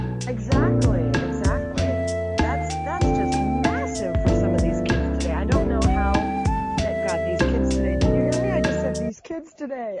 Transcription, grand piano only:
0.00 0.47 F#3 medium
0.00 0.48 B3 medium
0.00 0.48 C#4 soft
0.00 0.49 D#4 medium
0.00 0.50 A4 medium
0.50 2.98 A#3 medium
0.50 2.98 C4 medium
0.50 2.99 D4 medium
0.50 2.97 F4 medium
0.55 0.61 G#4 medium
0.61 3.03 A4 medium
2.99 4.24 C4 medium
2.99 4.24 D4 medium
2.99 4.23 F4 medium
3.04 4.26 A4 medium
4.25 5.48 F3 medium
4.25 5.49 B3 medium
4.25 5.50 D4 medium
4.29 5.50 E4 medium
4.29 5.51 A4 medium
5.49 7.34 G3 medium
5.49 7.35 C4 medium
5.49 7.36 D4 medium
5.49 7.36 E4 soft
5.54 7.37 A4 medium
7.39 8.02 G3 soft
7.39 8.02 C4 soft
7.39 8.03 D4 soft
7.39 8.03 E4 soft
7.39 8.03 C5 soft
8.01 9.10 F#3 medium
8.01 9.10 B3 soft
8.01 9.10 C#4 medium
8.01 9.10 D#4 medium
8.05 9.10 A4 medium

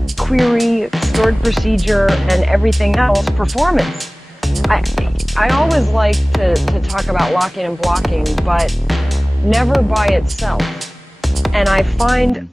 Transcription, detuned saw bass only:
0.17 0.37 D#1 medium
1.03 1.22 C#2 loud
1.24 1.86 D#1 loud
1.87 2.07 D#1 medium
2.09 3.47 C#2 medium
3.57 3.77 D#1 medium
4.43 4.63 C#2 loud
4.64 5.27 D#1 loud
5.28 5.48 D#1 medium
5.49 6.87 C#2 medium
6.98 7.18 D#1 medium
7.83 8.03 F#1 loud
8.05 8.67 D#1 loud
8.68 8.88 D#1 medium
8.90 10.28 C#2 medium
10.39 10.58 D#1 medium
11.24 11.44 C#2 loud
11.45 12.08 D#1 loud
12.09 12.29 D#1 medium

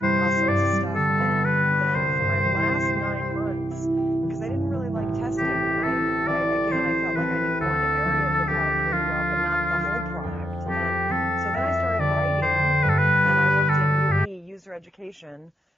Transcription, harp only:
0.00 0.47 G2 soft
0.00 0.51 E3 soft
0.00 0.71 G3 soft
0.00 0.51 C4 soft
0.00 1.44 G4 soft
0.00 0.51 C5 soft
0.24 0.51 E4 soft
0.48 1.98 G2 soft
0.72 4.62 G3 soft
0.96 1.98 D3 soft
1.19 1.98 B3 soft
1.45 2.94 G4 soft
1.71 1.99 D4 soft
1.95 4.97 C2 soft
2.21 4.47 G2 soft
2.45 4.21 E3 soft
2.70 5.40 C4 soft
2.96 3.45 G4 soft
3.21 3.70 E4 soft
3.46 3.96 G4 soft
3.71 7.61 E4 soft
3.97 7.64 G4 soft
4.22 4.72 E3 soft
4.48 4.98 G2 soft
4.74 4.98 E3 soft
4.96 7.64 A1 soft
5.40 5.84 E3 soft
5.40 5.84 C4 soft
5.40 5.85 A4 soft
5.85 6.27 E3 soft
5.85 6.27 C4 soft
5.85 6.28 A4 soft
6.28 6.72 E3 soft
6.28 6.71 C4 soft
6.28 6.72 A4 soft
6.73 7.15 E3 soft
6.73 7.16 C4 soft
6.73 7.16 A4 soft
7.16 7.63 E3 soft
7.16 7.64 C4 soft
7.16 8.05 A4 soft
7.60 10.29 D2 soft
8.05 8.48 F3 soft
8.05 8.49 D4 soft
8.05 8.50 A4 soft
8.49 8.92 F3 soft
8.49 8.92 D4 soft
8.49 8.92 A4 soft
8.93 9.36 F3 soft
8.93 9.37 D4 soft
8.93 9.37 A4 soft
9.36 9.77 F3 soft
9.36 9.79 D4 soft
9.36 9.79 A4 soft
9.77 10.65 F3 soft
9.77 10.28 D4 soft
9.83 10.66 A4 soft
10.23 11.55 F2 soft
10.66 11.09 F3 soft
10.66 11.10 C4 soft
10.66 11.09 A4 soft
11.10 12.87 F3 soft
11.10 11.59 C4 soft
11.10 11.99 A4 soft
11.56 12.88 F2 soft
11.98 12.41 D3 soft
11.98 12.42 D4 soft
11.98 12.42 A4 soft
12.42 12.88 D3 soft
12.42 13.25 D4 soft
12.42 12.88 A4 soft
12.84 14.07 G2 soft
13.24 13.67 D3 soft
13.24 13.67 D4 soft
13.24 13.68 G4 soft
13.68 14.13 D3 soft
13.68 14.13 D4 soft
13.68 14.26 G4 soft
14.08 14.26 G2 soft

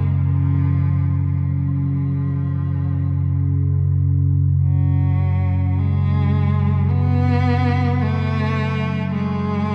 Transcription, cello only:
0.00 0.15 G#3 medium
0.14 1.26 F3 loud
1.27 4.02 F3 medium
4.63 5.80 F#3 medium
5.79 6.92 G#3 medium
6.91 8.03 B3 loud
8.01 9.10 A3 loud
9.14 9.75 G#3 loud

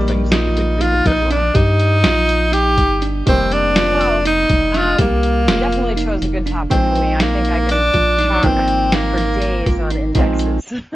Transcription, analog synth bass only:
0.00 1.02 A#1 loud
1.06 1.51 A#1 medium
1.55 2.06 G2 loud
2.05 2.79 A#1 medium
2.78 3.23 G1 medium
3.27 4.46 F1 loud
4.50 4.95 F1 medium
4.99 5.49 C2 loud
5.48 6.18 F1 medium
6.22 6.67 F1 medium
6.71 7.90 A#1 loud
7.94 8.40 A#1 medium
8.44 9.63 G#1 loud
9.67 10.12 G#1 medium
10.16 10.62 A#1 loud

